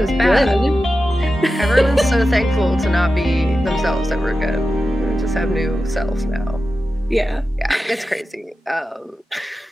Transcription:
Already playing: ambient pad D#3 G3 A3 C4 F4
0.08 sub bass F1, clean electric guitar C4
0.46 sub bass C2, ambient pad D#3 G3 A#3 G4, clean electric guitar G4
0.84 sub bass C2, clean electric guitar F4
1.11 synth bell C6
1.23 clean electric guitar D#4
1.62 sub bass C2, clean electric guitar D4
2.02 sub bass C2, clean electric guitar C4
2.42 sub bass C2, clean electric guitar C4
2.83 sub bass C2, clean electric guitar D#4
3.25 sub bass C2, clean electric guitar C4
3.66 sub bass D#1, ambient pad D#3 G3 A#3 C4 G4, clean electric guitar D#4, synth bell A#5
3.71 clean electric guitar G4 A#4
3.79 clean electric guitar D#5

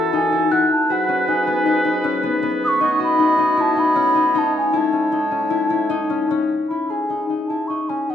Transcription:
Already playing: woodwind section F#2 E3 A4, harp C#4 E4 F#4 A4, flute A5
0.13 harp D#4, flute G#5
0.32 harp E4
0.51 harp E4, flute F#5, glockenspiel F#6
0.72 flute A5
0.89 woodwind section G#2 F#3 B4, harp F#4, flute F#5
1.09 harp C#4
1.28 harp D#4, flute G#5
1.47 harp B3
1.66 harp D#4
1.85 harp D#4
2.04 harp C#4
2.23 harp B3
2.43 harp B3
2.64 flute C#6 D#6
2.81 woodwind section B2 A3 C#5 D#5, harp D#4
3.00 harp F#4, flute B5
3.19 harp D#4
3.38 harp D#4
3.57 harp E4, flute A5
3.76 harp D#4, flute B5
3.96 harp C#4
4.15 harp D#4
4.35 harp D#4, flute A5
4.57 flute G#5
4.73 woodwind section A2 G#3, harp E4, flute A5
4.93 harp C#4
5.12 harp D#4
5.31 harp C#4
5.50 harp E4
5.70 harp E4
5.90 harp D#4
6.10 harp C#4
6.31 harp C#4
6.68 harp E4, flute B5
6.90 harp G#4, flute G#5
7.10 harp D#4
7.30 harp D#4
7.48 harp E4, flute A5
7.67 harp D#4, flute C#6
7.89 harp C#4, flute G#5
8.10 harp D#4, flute F#5

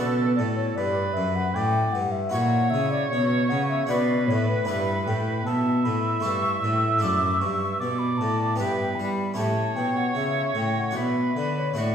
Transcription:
Already playing: harpsichord D4 F#4, oboe A4, flute B4
0.00 harpsichord B2 B4, cello B2
0.36 harpsichord A2, cello A2, flute D5
0.56 flute C#5
0.75 cello G2, harpsichord G2, oboe B4, flute D5
1.13 cello F#2, harpsichord F#2, flute E5
1.36 flute F#5
1.53 cello A2, harpsichord A2, oboe D5, flute G5
1.91 cello G2, flute F#5
1.95 harpsichord G2
2.11 flute E5
2.29 harpsichord E4 F#4 C#5, flute F#5
2.34 cello A#2, harpsichord A#2, oboe C#5
2.70 cello C#3, harpsichord C#3, flute E5
2.91 flute D5
3.09 cello B2, harpsichord B2, flute C#5
3.49 harpsichord C#3, cello C#3, flute F#5
3.69 flute E5
3.87 cello B2, harpsichord D4 F#4 B4, oboe B4, flute D5
3.91 harpsichord B2
4.27 cello A2, harpsichord A2, flute C#5
4.47 flute B4
4.65 cello G2, harpsichord D4 E4 B4, flute B5
4.70 harpsichord G2
5.06 cello A2, harpsichord A2, flute G5
5.45 cello B2, harpsichord B2, oboe E5, flute A5
5.84 cello A2, harpsichord A2, flute B5
6.20 cello G2, harpsichord A3 E4 A4, flute C#6
6.25 harpsichord G2
6.62 cello A2, harpsichord A2, flute E6
6.99 harpsichord A3 D4 A4, flute D6
7.03 cello F#2, harpsichord F#2
7.41 harpsichord G2, cello G2, flute C#6
7.79 harpsichord B2, cello B2, oboe D5, flute D6
7.99 flute B5
8.18 cello A2, harpsichord A2, flute A5
8.56 cello G2, harpsichord B3 E4 G4, oboe B4, flute G5
8.61 harpsichord G2
8.95 cello G3, flute B5
9.00 harpsichord G3
9.34 harpsichord A2 C#4 E4 G4, oboe C#5, flute A5
9.38 cello A2
9.76 cello B2, harpsichord B2, flute G5
9.97 flute F#5
10.15 harpsichord C#3, cello C#3, flute E5
10.55 harpsichord A2, cello A2, flute G5
10.79 flute F#5
10.91 harpsichord D4 F#4
10.95 harpsichord B2, cello B2, oboe B4, flute E5
11.36 cello D3, harpsichord D3, flute D5
11.58 flute C#5
11.74 cello A2, harpsichord A2 A3 D4 F#4, oboe F#4
11.79 flute D5

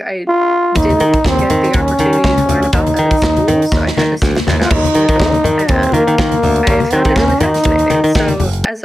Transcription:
0.28 trombone F4
0.75 picked electric bass D#2, trombone D#4, kick, closed hi-hat, muted conga, low conga
0.89 closed hi-hat, high conga
1.00 picked electric bass D#3, closed hi-hat
1.14 kick, closed hi-hat
1.24 picked electric bass D#2, trombone C4, kick, snare, muted conga
1.38 closed hi-hat, high conga
1.50 picked electric bass D#3, closed hi-hat, low conga
1.64 closed hi-hat
1.73 picked electric bass D#2, trombone C#4, kick, closed hi-hat, muted conga, high conga
1.88 closed hi-hat, muted conga
1.99 picked electric bass D#3, closed hi-hat, high conga
2.13 closed hi-hat
2.24 picked electric bass C#2, kick, snare, muted conga
2.38 closed hi-hat, muted conga, high conga
2.49 picked electric bass D2, closed hi-hat, high conga, low conga
2.63 closed hi-hat
2.73 picked electric bass D#2, trombone D#4, kick, closed hi-hat, muted conga, low conga
2.87 closed hi-hat, high conga
2.96 picked electric bass D#3, closed hi-hat
3.11 kick, closed hi-hat
3.22 picked electric bass D#2, kick, snare
3.37 closed hi-hat, high conga
3.48 picked electric bass D#3, closed hi-hat, low conga
3.62 closed hi-hat
3.72 picked electric bass D#2, kick, snare, high conga
3.87 snare, muted conga
3.97 picked electric bass D#3, snare, high conga
4.22 picked electric bass D2, kick, snare, muted conga
4.35 snare, muted conga, high conga
4.47 picked electric bass D#2, snare, high conga, low conga
4.62 trombone F4, snare
4.71 picked electric bass D#2, trombone D#4, kick, crash, muted conga, low conga
4.84 closed hi-hat, muted conga, high conga
4.95 picked electric bass D#3, closed hi-hat
5.09 picked electric bass D#3, kick, closed hi-hat
5.20 picked electric bass D#2, kick, snare, muted conga
5.32 closed hi-hat, muted conga, high conga
5.44 picked electric bass D#3, closed hi-hat, low conga
5.59 closed hi-hat
5.68 picked electric bass D#2, trombone C4, kick, closed hi-hat, high conga
5.82 closed hi-hat, muted conga
5.92 picked electric bass D#3, trombone A#3, closed hi-hat, high conga
6.07 picked electric bass D#3, closed hi-hat
6.18 picked electric bass D#3, kick, snare, muted conga
6.32 closed hi-hat, high conga
6.43 picked electric bass D2, open hi-hat, high conga, low conga
6.56 closed hi-hat
6.67 picked electric bass D#2, trombone A#3, kick, closed hi-hat, muted conga, low conga
6.80 closed hi-hat, muted conga, high conga
6.91 picked electric bass D#3, trombone C4, closed hi-hat
7.05 picked electric bass D#3, kick, closed hi-hat
7.16 picked electric bass D#2, trombone C#4, kick, snare, muted conga
7.28 closed hi-hat, muted conga, high conga
7.40 picked electric bass D#3, trombone D#4, closed hi-hat, low conga
7.54 snare, closed hi-hat
7.64 picked electric bass D#2, kick, closed hi-hat, muted conga, high conga
7.78 closed hi-hat, muted conga
7.90 picked electric bass D#3, closed hi-hat, high conga
8.04 picked electric bass D#3, closed hi-hat
8.15 picked electric bass D#3, kick, snare, muted conga
8.28 closed hi-hat, muted conga, high conga
8.40 picked electric bass F#1, open hi-hat, high conga, low conga
8.53 closed hi-hat

